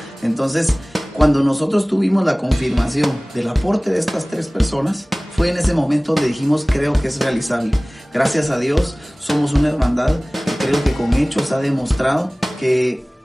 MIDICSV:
0, 0, Header, 1, 2, 480
1, 0, Start_track
1, 0, Tempo, 521739
1, 393, Time_signature, 4, 2, 24, 8
1, 11722, End_track
2, 0, Start_track
2, 0, Title_t, "Drums"
2, 153, Note_on_c, 9, 42, 78
2, 245, Note_off_c, 9, 42, 0
2, 271, Note_on_c, 9, 42, 53
2, 363, Note_off_c, 9, 42, 0
2, 393, Note_on_c, 9, 42, 71
2, 485, Note_off_c, 9, 42, 0
2, 633, Note_on_c, 9, 36, 92
2, 633, Note_on_c, 9, 42, 82
2, 725, Note_off_c, 9, 36, 0
2, 725, Note_off_c, 9, 42, 0
2, 752, Note_on_c, 9, 42, 52
2, 844, Note_off_c, 9, 42, 0
2, 874, Note_on_c, 9, 38, 109
2, 966, Note_off_c, 9, 38, 0
2, 1113, Note_on_c, 9, 36, 89
2, 1114, Note_on_c, 9, 42, 68
2, 1205, Note_off_c, 9, 36, 0
2, 1206, Note_off_c, 9, 42, 0
2, 1234, Note_on_c, 9, 42, 56
2, 1326, Note_off_c, 9, 42, 0
2, 2313, Note_on_c, 9, 36, 120
2, 2313, Note_on_c, 9, 49, 91
2, 2405, Note_off_c, 9, 36, 0
2, 2405, Note_off_c, 9, 49, 0
2, 2552, Note_on_c, 9, 36, 91
2, 2552, Note_on_c, 9, 42, 84
2, 2644, Note_off_c, 9, 36, 0
2, 2644, Note_off_c, 9, 42, 0
2, 2669, Note_on_c, 9, 42, 53
2, 2761, Note_off_c, 9, 42, 0
2, 2791, Note_on_c, 9, 38, 114
2, 2793, Note_on_c, 9, 42, 80
2, 2883, Note_off_c, 9, 38, 0
2, 2885, Note_off_c, 9, 42, 0
2, 3033, Note_on_c, 9, 42, 72
2, 3125, Note_off_c, 9, 42, 0
2, 3152, Note_on_c, 9, 42, 59
2, 3244, Note_off_c, 9, 42, 0
2, 3272, Note_on_c, 9, 42, 70
2, 3273, Note_on_c, 9, 36, 92
2, 3364, Note_off_c, 9, 42, 0
2, 3365, Note_off_c, 9, 36, 0
2, 3514, Note_on_c, 9, 42, 70
2, 3606, Note_off_c, 9, 42, 0
2, 3632, Note_on_c, 9, 42, 53
2, 3724, Note_off_c, 9, 42, 0
2, 3751, Note_on_c, 9, 42, 78
2, 3752, Note_on_c, 9, 38, 101
2, 3843, Note_off_c, 9, 42, 0
2, 3844, Note_off_c, 9, 38, 0
2, 3992, Note_on_c, 9, 42, 79
2, 4084, Note_off_c, 9, 42, 0
2, 4109, Note_on_c, 9, 42, 54
2, 4201, Note_off_c, 9, 42, 0
2, 4232, Note_on_c, 9, 42, 76
2, 4233, Note_on_c, 9, 36, 116
2, 4324, Note_off_c, 9, 42, 0
2, 4325, Note_off_c, 9, 36, 0
2, 4472, Note_on_c, 9, 42, 84
2, 4564, Note_off_c, 9, 42, 0
2, 4590, Note_on_c, 9, 42, 55
2, 4682, Note_off_c, 9, 42, 0
2, 4712, Note_on_c, 9, 38, 114
2, 4714, Note_on_c, 9, 42, 77
2, 4804, Note_off_c, 9, 38, 0
2, 4806, Note_off_c, 9, 42, 0
2, 4951, Note_on_c, 9, 36, 88
2, 4952, Note_on_c, 9, 42, 70
2, 5043, Note_off_c, 9, 36, 0
2, 5044, Note_off_c, 9, 42, 0
2, 5071, Note_on_c, 9, 42, 56
2, 5163, Note_off_c, 9, 42, 0
2, 5192, Note_on_c, 9, 42, 75
2, 5193, Note_on_c, 9, 36, 90
2, 5284, Note_off_c, 9, 42, 0
2, 5285, Note_off_c, 9, 36, 0
2, 5434, Note_on_c, 9, 42, 68
2, 5526, Note_off_c, 9, 42, 0
2, 5552, Note_on_c, 9, 42, 53
2, 5644, Note_off_c, 9, 42, 0
2, 5672, Note_on_c, 9, 38, 109
2, 5672, Note_on_c, 9, 42, 82
2, 5764, Note_off_c, 9, 38, 0
2, 5764, Note_off_c, 9, 42, 0
2, 5912, Note_on_c, 9, 42, 77
2, 6004, Note_off_c, 9, 42, 0
2, 6030, Note_on_c, 9, 42, 54
2, 6122, Note_off_c, 9, 42, 0
2, 6152, Note_on_c, 9, 36, 119
2, 6152, Note_on_c, 9, 42, 72
2, 6244, Note_off_c, 9, 36, 0
2, 6244, Note_off_c, 9, 42, 0
2, 6391, Note_on_c, 9, 42, 84
2, 6392, Note_on_c, 9, 36, 94
2, 6483, Note_off_c, 9, 42, 0
2, 6484, Note_off_c, 9, 36, 0
2, 6510, Note_on_c, 9, 42, 53
2, 6602, Note_off_c, 9, 42, 0
2, 6632, Note_on_c, 9, 38, 116
2, 6634, Note_on_c, 9, 42, 82
2, 6724, Note_off_c, 9, 38, 0
2, 6726, Note_off_c, 9, 42, 0
2, 6871, Note_on_c, 9, 42, 68
2, 6963, Note_off_c, 9, 42, 0
2, 6990, Note_on_c, 9, 42, 55
2, 7082, Note_off_c, 9, 42, 0
2, 7111, Note_on_c, 9, 42, 75
2, 7112, Note_on_c, 9, 36, 94
2, 7203, Note_off_c, 9, 42, 0
2, 7204, Note_off_c, 9, 36, 0
2, 7354, Note_on_c, 9, 42, 71
2, 7446, Note_off_c, 9, 42, 0
2, 7471, Note_on_c, 9, 42, 53
2, 7563, Note_off_c, 9, 42, 0
2, 7591, Note_on_c, 9, 38, 109
2, 7591, Note_on_c, 9, 42, 82
2, 7683, Note_off_c, 9, 38, 0
2, 7683, Note_off_c, 9, 42, 0
2, 7830, Note_on_c, 9, 42, 77
2, 7922, Note_off_c, 9, 42, 0
2, 7948, Note_on_c, 9, 42, 55
2, 8040, Note_off_c, 9, 42, 0
2, 8071, Note_on_c, 9, 42, 76
2, 8072, Note_on_c, 9, 36, 118
2, 8163, Note_off_c, 9, 42, 0
2, 8164, Note_off_c, 9, 36, 0
2, 8311, Note_on_c, 9, 42, 84
2, 8403, Note_off_c, 9, 42, 0
2, 8430, Note_on_c, 9, 42, 54
2, 8522, Note_off_c, 9, 42, 0
2, 8552, Note_on_c, 9, 38, 111
2, 8554, Note_on_c, 9, 42, 82
2, 8644, Note_off_c, 9, 38, 0
2, 8646, Note_off_c, 9, 42, 0
2, 8791, Note_on_c, 9, 36, 93
2, 8791, Note_on_c, 9, 46, 51
2, 8883, Note_off_c, 9, 36, 0
2, 8883, Note_off_c, 9, 46, 0
2, 8911, Note_on_c, 9, 42, 58
2, 9003, Note_off_c, 9, 42, 0
2, 9032, Note_on_c, 9, 42, 72
2, 9033, Note_on_c, 9, 36, 89
2, 9124, Note_off_c, 9, 42, 0
2, 9125, Note_off_c, 9, 36, 0
2, 9272, Note_on_c, 9, 36, 84
2, 9274, Note_on_c, 9, 42, 68
2, 9364, Note_off_c, 9, 36, 0
2, 9366, Note_off_c, 9, 42, 0
2, 9392, Note_on_c, 9, 42, 54
2, 9484, Note_off_c, 9, 42, 0
2, 9513, Note_on_c, 9, 38, 58
2, 9605, Note_off_c, 9, 38, 0
2, 9633, Note_on_c, 9, 38, 65
2, 9725, Note_off_c, 9, 38, 0
2, 9753, Note_on_c, 9, 38, 91
2, 9845, Note_off_c, 9, 38, 0
2, 9873, Note_on_c, 9, 38, 93
2, 9965, Note_off_c, 9, 38, 0
2, 9992, Note_on_c, 9, 57, 84
2, 9993, Note_on_c, 9, 36, 117
2, 10084, Note_off_c, 9, 57, 0
2, 10085, Note_off_c, 9, 36, 0
2, 10232, Note_on_c, 9, 42, 84
2, 10233, Note_on_c, 9, 36, 98
2, 10324, Note_off_c, 9, 42, 0
2, 10325, Note_off_c, 9, 36, 0
2, 10350, Note_on_c, 9, 42, 54
2, 10442, Note_off_c, 9, 42, 0
2, 10471, Note_on_c, 9, 38, 116
2, 10473, Note_on_c, 9, 42, 79
2, 10563, Note_off_c, 9, 38, 0
2, 10565, Note_off_c, 9, 42, 0
2, 10712, Note_on_c, 9, 42, 70
2, 10804, Note_off_c, 9, 42, 0
2, 10831, Note_on_c, 9, 42, 57
2, 10923, Note_off_c, 9, 42, 0
2, 10952, Note_on_c, 9, 42, 74
2, 10953, Note_on_c, 9, 36, 93
2, 11044, Note_off_c, 9, 42, 0
2, 11045, Note_off_c, 9, 36, 0
2, 11195, Note_on_c, 9, 42, 69
2, 11287, Note_off_c, 9, 42, 0
2, 11312, Note_on_c, 9, 42, 53
2, 11404, Note_off_c, 9, 42, 0
2, 11431, Note_on_c, 9, 42, 83
2, 11432, Note_on_c, 9, 38, 109
2, 11523, Note_off_c, 9, 42, 0
2, 11524, Note_off_c, 9, 38, 0
2, 11671, Note_on_c, 9, 46, 80
2, 11722, Note_off_c, 9, 46, 0
2, 11722, End_track
0, 0, End_of_file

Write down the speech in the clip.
Entonces, cuando nosotros tuvimos la confirmación del aporte de estas tres personas, fue en ese momento donde dijimos, creo que es realizable. Gracias a Dios, somos una hermandad que creo que con hechos ha demostrado que